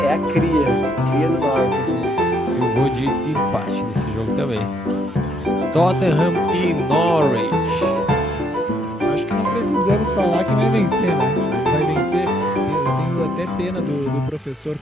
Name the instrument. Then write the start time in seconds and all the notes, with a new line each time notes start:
upright piano
Already playing: C5 C6
0.09 G3 D4 F4
0.23 B4 B5
0.36 D2
0.52 B4 B5
0.66 G3 D4 F4 G4 G5
0.83 E4 C5 E5
0.97 C3
1.12 G4 G5
1.28 E3 C4 E4
1.42 A4 A5
1.56 G2 G4 G5
1.72 A4 A5
1.87 E3 C4 E4
2.03 G4 G5
2.18 F2 A4 A5
2.32 G4 G5
2.47 A3 C4 F4
2.61 A4 A5
2.76 C2 G4 G5
3.06 A3 C4 F4 A4 A5
3.35 G2 B4 G5 B5
3.66 G3 B3 D4
3.96 D2
4.27 G3 B3 D4
4.56 G2
4.85 G3 B3 D4
5.16 D2
5.45 G3 B3 D4 G4 G5
5.61 E4 C5 E5
5.76 C3
5.90 G4 G5
6.06 G3 C4 E4
6.19 A4 A5
6.35 G2 G4 G5
6.48 A4 A5
6.62 G3 C4 E4
6.78 G4 G5
6.91 A2 A4 A5
7.07 G4 G5
7.21 G3 C#4 E4 A4 A5
7.36 B4 B5
7.52 E2 A4 A5
7.68 B4 B5
7.81 G3 C#4 E4 C#5 C#6
7.95 B4 B5
8.09 D2 A4 F5 A5
8.39 F3 D4 F4
8.54 B4 B5
8.69 A2
9.00 F3 D4 F4 G4 D5 G5
9.30 G2
9.45 C5 C6
9.61 G3 D4 F4
9.74 B4 B5
9.90 D2
10.04 B4 B5
10.19 G3 D4 F4 G4 G5
10.33 E4 C5 E5
10.48 C3
10.61 G4 G5
10.77 G3 C4 E4
10.92 A4 A5
11.07 G2 G4 G5
11.20 A4 A5
11.36 G3 C4 E4
11.52 G4 G5
11.65 F2 A4 A5
11.81 G4 G5
11.96 F3 C4 F4 F5
12.12 G4 G5
12.26 G2 A4 A5
12.41 B4 B5
12.55 F3 G3 D4 G4 G5
12.72 B4 B5
12.86 C3 C5 G5 C6
13.17 E3 G3 C4
13.47 G2
13.76 E3 G3 C4
14.06 C3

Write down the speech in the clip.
É a cria. Cria do Norte, assim. Eu vou de empate nesse jogo também. Tottenham e Norwich. Acho que não precisamos falar quem vai vencer, né? Vai, vai vencer. Eu tenho até pena do, do professor